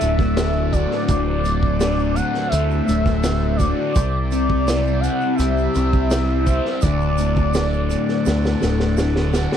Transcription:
0.00 0.85 D1 medium
0.00 1.43 A2 medium
0.00 0.37 D3 medium
0.00 1.44 A3 medium
0.00 3.92 A3 medium
0.00 0.28 D4 medium
0.00 3.93 D4 medium
0.00 3.93 F#4 medium
0.00 1.04 D5 medium
0.00 0.74 E5 loud
0.00 closed hi-hat medium
0.00 shaker medium
0.19 kick medium
0.19 snare soft
0.19 shaker soft
0.37 1.79 D3 medium
0.37 snare loud
0.37 closed hi-hat loud
0.37 shaker medium
0.72 2.52 F#4 medium
0.72 1.07 D5 medium
0.72 kick medium
0.72 closed hi-hat medium
0.72 shaker medium
0.91 snare soft
1.07 2.20 D1 loud
1.07 2.88 D2 medium
1.07 3.93 C5 medium
1.07 2.16 D5 loud
1.07 kick loud
1.07 closed hi-hat loud
1.07 shaker medium
1.45 2.15 A2 medium
1.45 closed hi-hat medium
1.45 shaker medium
1.63 kick medium
1.80 3.22 D3 medium
1.80 snare loud
1.80 closed hi-hat medium
1.80 shaker loud
1.99 shaker soft
2.15 2.86 A2 medium
2.15 2.50 F#5 loud
2.15 closed hi-hat medium
2.15 shaker medium
2.34 snare soft
2.34 shaker soft
2.48 3.95 A3 medium
2.48 3.58 E5 loud
2.48 closed hi-hat loud
2.53 2.80 D2 medium
2.53 shaker medium
2.70 shaker soft
2.87 3.72 D1 medium
2.87 3.95 A2 medium
2.87 closed hi-hat medium
2.87 shaker medium
3.05 kick medium
3.05 snare soft
3.05 shaker soft
3.24 3.96 D3 medium
3.24 snare loud
3.24 closed hi-hat loud
3.24 shaker loud
3.56 3.95 F#4 medium
3.56 3.92 D5 loud
3.56 kick medium
3.56 closed hi-hat medium
3.56 shaker medium
3.93 5.07 C2 loud
3.93 5.75 C3 medium
3.93 6.80 C4 medium
3.93 6.80 G4 medium
3.93 5.02 D5 loud
3.93 6.80 D5 medium
3.93 kick loud
3.93 closed hi-hat loud
3.93 shaker loud
3.97 6.80 E4 medium
4.32 5.02 C4 medium
4.32 closed hi-hat medium
4.32 shaker medium
4.50 kick medium
4.67 6.09 E4 medium
4.67 snare loud
4.67 closed hi-hat loud
4.67 shaker loud
4.86 shaker soft
5.00 5.73 C4 medium
5.00 5.37 F#5 loud
5.00 closed hi-hat medium
5.00 shaker medium
5.21 shaker soft
5.35 6.83 G4 medium
5.35 6.83 E5 loud
5.35 shaker medium
5.40 5.67 C2 medium
5.40 closed hi-hat medium
5.58 shaker soft
5.75 6.59 C2 loud
5.75 6.82 C4 medium
5.75 closed hi-hat medium
5.75 shaker medium
5.93 kick medium
5.93 shaker soft
6.10 6.82 E4 medium
6.10 snare loud
6.10 closed hi-hat loud
6.10 shaker loud
6.46 6.82 C5 medium
6.46 kick medium
6.46 closed hi-hat medium
6.46 shaker medium
6.65 snare soft
6.81 7.94 D1 loud
6.81 8.61 D2 medium
6.81 9.56 A3 medium
6.81 9.56 D4 medium
6.81 9.56 F#4 medium
6.81 8.97 D5 loud
6.81 9.56 D5 medium
6.81 kick loud
6.81 closed hi-hat loud
6.81 shaker loud
7.00 shaker soft
7.18 7.88 A2 medium
7.18 closed hi-hat medium
7.18 shaker medium
7.36 kick medium
7.36 shaker soft
7.54 8.96 D3 medium
7.54 snare loud
7.54 closed hi-hat medium
7.54 shaker loud
7.73 shaker soft
7.90 8.60 A2 medium
7.90 closed hi-hat medium
7.90 shaker medium
8.08 snare soft
8.08 shaker soft
8.26 8.54 D2 medium
8.26 9.56 A3 medium
8.26 snare medium
8.26 shaker medium
8.44 snare medium
8.44 shaker soft
8.62 9.46 D1 medium
8.62 9.56 A2 medium
8.62 snare medium
8.62 shaker medium
8.80 snare medium
8.80 shaker soft
8.97 9.56 D3 medium
8.97 snare loud
8.97 shaker medium
9.16 snare medium
9.33 9.56 F#4 medium
9.33 snare medium
9.33 shaker medium
9.52 snare medium
9.52 shaker soft

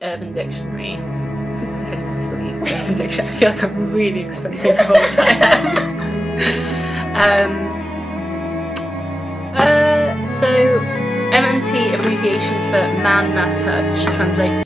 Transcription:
0.13 4.29 C#2 soft
0.13 0.35 G#2 soft
0.13 4.29 C#3 soft
0.13 4.30 E4 soft
0.34 0.56 C#3 soft
0.54 0.73 E3 soft
0.71 0.90 G#3 soft
0.88 1.10 E3 soft
1.08 1.28 C#3 soft
1.27 1.46 G#2 soft
1.45 1.63 C#3 soft
1.61 1.80 E3 soft
1.79 1.97 G#3 soft
1.95 2.15 E3 soft
2.13 2.29 C#3 soft
2.29 2.49 G#2 soft
2.48 2.67 C#3 soft
2.66 2.85 E3 soft
2.84 3.03 G#3 soft
3.01 3.20 E3 soft
3.19 3.38 C#3 soft
3.37 3.56 G#2 soft
3.55 3.75 C#3 soft
3.73 3.97 E3 soft
3.95 4.19 G#3 soft
4.17 4.38 E3 soft
4.36 4.55 C#3 soft
4.55 5.96 C#2 soft
4.55 4.94 G#3 soft
4.55 5.96 C#4 soft
4.92 5.31 F#3 soft
5.26 7.47 E3 soft
5.26 5.95 E4 soft
5.99 6.74 D#2 soft
5.99 6.35 G#3 soft
5.99 6.71 G#4 medium
6.36 6.73 B3 soft
6.70 8.86 E2 soft
6.70 7.44 C#4 soft
6.70 7.46 F#4 medium
7.44 8.18 G#3 soft
7.44 9.53 C#4 soft
7.44 7.81 E4 medium
7.80 8.17 D#4 soft
8.16 8.52 F#3 soft
8.16 8.86 E4 soft
8.51 8.88 E3 soft
8.87 10.30 F#2 soft
8.87 9.57 D#3 soft
9.57 9.92 C#3 soft
9.57 10.30 A3 soft
9.57 10.23 A4 medium
9.94 10.99 C#3 soft
10.26 10.96 G#2 soft
10.26 10.64 B3 soft
10.26 10.97 C#5 medium
10.62 11.63 C#4 medium
10.95 12.29 A2 soft
10.95 11.30 F#3 soft
10.95 11.62 B4 medium
11.31 12.30 F#3 medium
11.63 12.95 C#4 soft
11.63 11.96 A4 medium
11.98 12.32 G#4 medium
12.30 12.99 G#2 soft
12.30 12.99 E3 soft
12.30 12.98 A4 medium
12.97 14.63 F#2 medium
12.97 13.66 D#3 medium
12.97 14.35 D#4 medium
12.97 13.30 F#4 medium
13.30 14.39 G#4 medium
13.67 14.03 D#3 medium
14.02 14.37 E3 medium
14.35 14.63 F#3 medium
14.35 14.63 D#4 medium
14.35 14.63 A4 medium

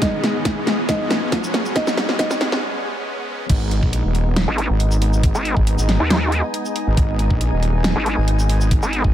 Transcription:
0.00 3.46 G#2 medium
0.00 3.45 G#3 medium
0.00 2.62 B3 medium
0.00 3.45 B3 medium
0.00 3.46 C#4 medium
0.00 0.59 D#4 medium
0.00 2.63 G#4 medium
0.00 0.47 D#5 medium
0.00 0.59 D#5 medium
0.00 0.64 G#5 medium
0.00 kick loud
0.00 snare medium
0.00 closed hi-hat medium
0.00 riser medium
0.24 snare medium
0.24 closed hi-hat medium
0.35 2.63 C#5 medium
0.45 kick loud
0.45 snare medium
0.45 closed hi-hat medium
0.51 2.63 F#5 medium
0.67 snare medium
0.67 closed hi-hat medium
0.89 1.46 D#4 medium
0.89 1.46 D#5 medium
0.89 kick loud
0.89 snare medium
0.89 closed hi-hat medium
1.10 snare medium
1.10 closed hi-hat medium
1.32 kick loud
1.32 snare medium
1.32 closed hi-hat medium
1.44 shaker soft
1.54 snare medium
1.54 closed hi-hat soft
1.65 shaker medium
1.76 2.17 D#4 medium
1.76 2.17 D#5 loud
1.76 kick loud
1.76 snare medium
1.76 closed hi-hat medium
1.87 snare medium
1.87 shaker medium
1.97 snare loud
1.97 closed hi-hat medium
2.09 snare medium
2.19 2.61 D#4 medium
2.19 2.61 D#5 loud
2.19 kick loud
2.19 snare medium
2.19 closed hi-hat medium
2.31 snare medium
2.31 shaker medium
2.41 snare loud
2.41 closed hi-hat medium
2.52 snare medium
3.49 3.81 G#1 loud
3.49 9.13 G#3 medium
3.49 9.13 B3 medium
3.49 9.13 D#4 medium
3.49 kick loud
3.49 closed hi-hat medium
3.49 crash loud
3.71 closed hi-hat medium
3.83 4.03 A#1 loud
3.83 kick medium
3.93 closed hi-hat medium
4.04 4.46 D#1 loud
4.04 9.13 G#5 medium
4.15 closed hi-hat medium
4.36 snare loud
4.36 closed hi-hat medium
4.48 4.68 G#1 medium
4.48 9.13 D#5 medium
4.58 closed hi-hat medium
4.70 5.33 G#1 loud
4.80 closed hi-hat medium
4.91 shaker medium
5.02 open hi-hat loud
5.13 shaker medium
5.23 kick loud
5.23 closed hi-hat medium
5.35 5.55 G#1 loud
5.35 shaker medium
5.45 closed hi-hat medium
5.57 5.77 G#1 loud
5.57 kick medium
5.67 closed hi-hat medium
5.78 5.98 G#1 medium
5.78 shaker medium
5.89 snare medium
5.89 closed hi-hat medium
6.00 6.42 D#2 loud
6.10 snare loud
6.10 closed hi-hat medium
6.32 closed hi-hat medium
6.54 closed hi-hat medium
6.65 shaker medium
6.76 open hi-hat medium
6.87 6.96 G#1 loud
6.97 7.29 G#1 loud
6.97 kick loud
6.97 closed hi-hat medium
7.19 closed hi-hat medium
7.31 7.50 A#1 loud
7.31 kick medium
7.41 closed hi-hat medium
7.52 7.94 D#1 loud
7.63 closed hi-hat medium
7.84 snare loud
7.84 closed hi-hat medium
7.96 8.16 G#1 loud
8.06 closed hi-hat medium
8.17 8.81 G#1 loud
8.28 closed hi-hat medium
8.39 shaker medium
8.49 open hi-hat medium
8.61 shaker medium
8.71 kick loud
8.71 closed hi-hat medium
8.83 9.03 G#1 loud
8.83 shaker medium
8.93 closed hi-hat medium
9.04 9.13 G#1 loud
9.04 kick medium

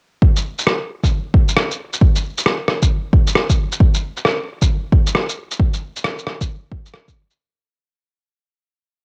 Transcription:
0.22 kick loud
0.37 shaker soft
0.59 shaker medium
0.67 cross-stick medium
1.04 kick medium
1.04 shaker medium
1.34 kick loud
1.48 shaker medium
1.57 cross-stick medium
1.71 shaker soft
1.93 shaker soft
2.01 kick loud
2.15 shaker soft
2.38 shaker medium
2.46 cross-stick loud
2.68 cross-stick medium
2.82 kick medium
2.82 shaker medium
3.13 kick loud
3.27 shaker medium
3.35 cross-stick loud
3.49 kick medium
3.49 shaker soft
3.72 shaker medium
3.80 kick loud
3.94 shaker soft
4.17 shaker medium
4.25 cross-stick loud
4.62 kick medium
4.62 shaker medium
4.92 kick loud
5.07 shaker medium
5.15 cross-stick loud
5.29 shaker soft
5.51 shaker medium
5.60 kick loud
5.74 shaker soft
5.96 shaker medium
6.04 cross-stick loud
6.19 shaker soft
6.27 cross-stick medium
6.41 kick medium
6.41 shaker medium
6.72 kick loud
6.86 shaker medium
6.94 cross-stick loud
7.08 kick medium
7.08 shaker soft
7.31 shaker medium

